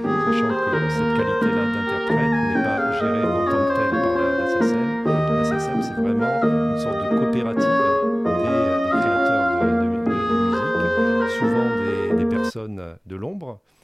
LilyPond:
<<
  \new Staff \with { instrumentName = "Oboe" } { \time 11/8 \key bes \dorian \tempo 4 = 132 aes'4 c''8 bes'4 c''8 bes'4. bes''8 aes''8 | g''8 f''8 ees''4 des''8 c''8 des''8 c''4 bes'8. r16 | ees''4 g''4 r8 f''8 ees''2 r8 | des''4 r8 ees''4. f''2 r8 |
aes'4 c''4. bes'8 bes'4. r8 c''8 | }
  \new Staff \with { instrumentName = "Grand piano" } { \time 11/8 \key bes \dorian g'8 bes8 g'4 bes8 bes'8 bes4 g'8 bes4 | des'8 aes'8 bes8 f'8 des'4 f'8 des'8 f'8 bes4 | g'8 bes8 g'4 bes8 bes'8 bes4 g'8 bes4 | des'8 aes'8 bes8 f'8 des'4 f'8 des'8 f'8 bes4 |
aes'8 bes8 aes'4 bes8 bes'8 bes4 aes'8 bes4 | }
  \new Staff \with { instrumentName = "FM bass" } { \clef bass \time 11/8 \key bes \dorian aes,,4. ees,4. aes,,4. ees,4 | bes,,4. f,4. bes,,4. bes,,4 | ees,4. bes,,4. ees,4. bes,,4 | bes,,4. f,4. bes,,4. f,4 |
bes,,4. f,4. bes,,4. f,4 | }
>>